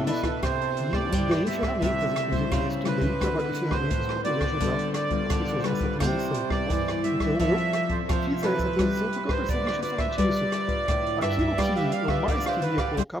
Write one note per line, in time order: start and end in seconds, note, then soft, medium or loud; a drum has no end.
0.00 0.39 B2 medium
0.06 0.39 B2 medium
0.06 0.37 B3 medium
0.06 0.23 D4 medium
0.06 0.37 D4 medium
0.06 0.37 A4 medium
0.06 0.23 A4 medium
0.06 0.22 B4 medium
0.06 0.40 B4 medium
0.06 0.21 E5 medium
0.06 closed hi-hat medium
0.23 0.41 A4 soft
0.23 0.41 B4 soft
0.23 0.40 E5 soft
0.23 kick medium
0.23 cross-stick medium
0.23 closed hi-hat soft
0.43 1.09 C3 medium
0.43 0.90 E4 medium
0.43 0.90 G4 medium
0.43 0.97 C5 medium
0.43 kick medium
0.43 cross-stick medium
0.43 closed hi-hat medium
0.61 closed hi-hat soft
0.77 closed hi-hat soft
0.92 1.40 B3 soft
0.92 1.41 E4 medium
0.92 1.41 G4 medium
0.92 1.43 D5 medium
0.92 kick medium
0.92 cross-stick medium
1.11 1.78 G2 medium
1.11 1.42 G3 medium
1.11 kick medium
1.11 closed hi-hat medium
1.31 cross-stick medium
1.31 closed hi-hat soft
1.45 1.76 B3 medium
1.45 1.76 E4 medium
1.45 1.76 G4 medium
1.45 1.82 E5 medium
1.45 closed hi-hat soft
1.62 kick medium
1.62 cross-stick medium
1.62 closed hi-hat soft
1.81 2.48 C3 medium
1.81 2.14 G3 medium
1.81 2.14 A3 medium
1.81 2.15 E4 medium
1.81 2.37 E5 loud
1.81 kick medium
1.81 closed hi-hat medium
2.01 closed hi-hat soft
2.16 cross-stick medium
2.16 closed hi-hat soft
2.31 2.80 G3 medium
2.31 2.80 A3 medium
2.31 2.80 E4 medium
2.31 2.51 C5 medium
2.31 kick medium
2.31 closed hi-hat soft
2.52 3.21 C#3 loud
2.52 2.68 C5 medium
2.52 kick medium
2.52 cross-stick medium
2.52 closed hi-hat medium
2.85 3.06 G3 medium
2.85 3.06 A3 medium
2.85 3.07 E4 medium
2.85 3.77 B4 medium
2.85 cross-stick medium
2.85 closed hi-hat soft
3.01 kick medium
3.01 closed hi-hat soft
3.20 3.87 D3 medium
3.20 3.54 A3 medium
3.20 3.54 C4 medium
3.20 3.54 F#4 medium
3.20 kick medium
3.20 cross-stick medium
3.20 closed hi-hat medium
3.39 closed hi-hat soft
3.55 closed hi-hat soft
3.71 4.19 A3 medium
3.71 4.19 C4 medium
3.71 4.19 F#4 medium
3.71 4.21 C5 medium
3.71 kick medium
3.71 cross-stick medium
3.91 4.57 A2 medium
3.91 kick medium
3.91 closed hi-hat medium
4.09 cross-stick medium
4.25 4.55 A3 medium
4.25 4.55 C4 medium
4.25 4.55 F#4 medium
4.25 4.91 D5 loud
4.25 closed hi-hat soft
4.41 kick medium
4.41 cross-stick medium
4.41 closed hi-hat soft
4.61 5.27 D3 medium
4.61 4.94 G3 medium
4.61 4.94 B3 medium
4.61 4.94 F4 medium
4.61 kick medium
4.61 closed hi-hat medium
4.79 closed hi-hat soft
4.94 5.60 D5 medium
4.94 cross-stick medium
4.94 closed hi-hat medium
5.10 5.59 G3 medium
5.10 5.59 B3 medium
5.10 5.59 F4 medium
5.10 kick medium
5.10 closed hi-hat soft
5.30 5.97 D3 medium
5.30 kick medium
5.30 cross-stick medium
5.30 closed hi-hat medium
5.48 closed hi-hat soft
5.59 5.66 C5 medium
5.64 5.94 G3 medium
5.64 5.94 B3 medium
5.64 5.94 F4 medium
5.64 5.98 B4 medium
5.64 cross-stick medium
5.64 closed hi-hat soft
5.81 kick medium
5.81 closed hi-hat soft
6.00 6.66 C3 medium
6.00 6.33 G3 medium
6.00 6.33 E4 medium
6.00 6.49 C5 medium
6.00 kick medium
6.00 cross-stick medium
6.00 closed hi-hat medium
6.19 closed hi-hat soft
6.34 closed hi-hat medium
6.49 6.98 G3 medium
6.49 6.98 B3 medium
6.49 6.98 E4 medium
6.49 7.05 D5 loud
6.49 kick medium
6.49 cross-stick medium
6.69 7.36 G2 medium
6.69 7.00 E3 medium
6.69 kick medium
6.69 closed hi-hat medium
6.88 cross-stick medium
6.88 closed hi-hat soft
7.03 7.33 G3 medium
7.03 7.34 B3 medium
7.03 7.34 E4 medium
7.03 7.38 E5 medium
7.03 closed hi-hat soft
7.20 kick medium
7.20 cross-stick medium
7.20 closed hi-hat soft
7.39 8.06 F3 medium
7.39 7.72 C4 soft
7.39 7.72 E4 medium
7.39 7.73 A4 medium
7.39 7.93 E5 loud
7.39 kick medium
7.39 closed hi-hat medium
7.58 closed hi-hat soft
7.73 cross-stick medium
7.73 closed hi-hat soft
7.88 8.37 C4 medium
7.88 8.37 E4 medium
7.88 8.38 A4 medium
7.88 7.99 C5 medium
7.88 kick medium
7.88 closed hi-hat soft
8.09 8.75 C3 medium
8.09 8.79 F3 loud
8.09 8.26 C5 medium
8.09 kick medium
8.09 cross-stick medium
8.09 closed hi-hat medium
8.43 8.73 C4 medium
8.43 8.73 E4 medium
8.43 8.73 A4 medium
8.43 9.34 B4 medium
8.43 cross-stick medium
8.43 closed hi-hat soft
8.59 kick medium
8.59 closed hi-hat soft
8.79 9.45 G3 medium
8.79 9.11 D4 medium
8.79 9.12 F4 soft
8.79 9.12 B4 medium
8.79 kick medium
8.79 cross-stick medium
8.79 closed hi-hat medium
8.97 closed hi-hat soft
9.13 closed hi-hat soft
9.29 9.77 D4 medium
9.29 9.77 F4 medium
9.29 9.77 B4 medium
9.29 9.49 C5 medium
9.29 kick medium
9.29 cross-stick medium
9.48 10.15 D3 medium
9.48 9.80 D5 medium
9.48 kick medium
9.48 closed hi-hat medium
9.67 cross-stick medium
9.82 10.12 D4 medium
9.82 10.12 F4 medium
9.82 10.12 B4 medium
9.82 10.01 D5 medium
9.82 closed hi-hat soft
9.98 10.16 E5 medium
9.98 kick medium
9.98 cross-stick medium
9.98 closed hi-hat soft
10.17 10.84 G3 medium
10.17 10.65 D4 medium
10.17 10.65 F4 medium
10.17 10.65 B4 medium
10.17 11.19 D5 loud
10.17 kick medium
10.17 closed hi-hat medium
10.36 closed hi-hat soft
10.52 cross-stick medium
10.52 closed hi-hat soft
10.67 11.16 D4 medium
10.67 11.16 F4 medium
10.67 11.16 B4 medium
10.67 kick medium
10.67 closed hi-hat soft
10.88 11.19 A2 medium
10.88 11.54 D3 medium
10.88 kick medium
10.88 cross-stick medium
10.88 closed hi-hat medium
11.06 closed hi-hat soft
11.21 11.53 G2 medium
11.21 11.51 D4 medium
11.21 11.52 F4 medium
11.21 11.52 B4 medium
11.21 11.58 E5 loud
11.21 cross-stick medium
11.21 closed hi-hat soft
11.38 kick medium
11.38 closed hi-hat soft
11.57 12.24 G3 medium
11.57 11.74 D4 soft
11.57 11.90 D4 soft
11.57 11.91 F4 soft
11.57 11.74 G4 medium
11.57 11.91 B4 medium
11.57 11.74 B4 soft
11.57 11.74 D5 loud
11.57 11.75 F5 medium
11.57 kick medium
11.57 cross-stick medium
11.57 closed hi-hat medium
11.76 11.92 G4 medium
11.76 11.92 B4 medium
11.76 11.92 E5 medium
11.76 11.91 F5 medium
11.76 closed hi-hat soft
11.92 12.08 F5 loud
11.92 muted cavaquinho stroke soft
11.92 closed hi-hat soft
12.08 12.56 D4 medium
12.08 12.56 F4 medium
12.08 12.26 G4 medium
12.08 12.25 B4 medium
12.08 12.56 B4 medium
12.08 12.27 E5 medium
12.08 12.25 F5 medium
12.08 kick medium
12.08 cross-stick medium
12.28 12.94 D3 medium
12.28 12.44 D4 soft
12.28 12.44 G4 soft
12.28 12.44 B4 soft
12.28 12.46 D5 loud
12.28 12.45 F5 medium
12.28 kick medium
12.28 closed hi-hat medium
12.46 12.61 G4 soft
12.46 12.61 B4 medium
12.46 12.64 C5 medium
12.46 12.62 F5 medium
12.46 cross-stick medium
12.46 closed hi-hat soft
12.61 12.91 D4 medium
12.61 12.91 F4 medium
12.61 12.91 B4 medium
12.61 12.80 B4 medium
12.61 muted cavaquinho stroke soft
12.61 closed hi-hat soft
12.78 12.96 G4 medium
12.78 12.95 B4 medium
12.78 12.97 D5 medium
12.78 12.95 F5 medium
12.78 kick medium
12.78 cross-stick medium
12.78 closed hi-hat soft
12.96 13.05 G3 medium
12.96 13.05 C4 medium
12.96 13.05 E4 medium
12.96 13.05 E4 soft
12.96 13.05 A4 medium
12.96 13.05 A4 soft
12.96 13.05 C5 loud
12.96 13.05 C5 soft
12.96 13.05 E5 medium
12.96 kick medium
12.96 closed hi-hat medium